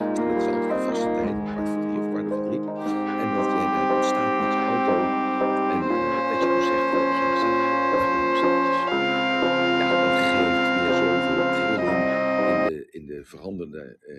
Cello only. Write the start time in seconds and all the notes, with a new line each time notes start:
Already playing: G#3
0.17 A#3
0.70 C4
0.96 A#3
1.23 G#3
2.84 C4
5.90 C#4
8.91 C4
11.86 C4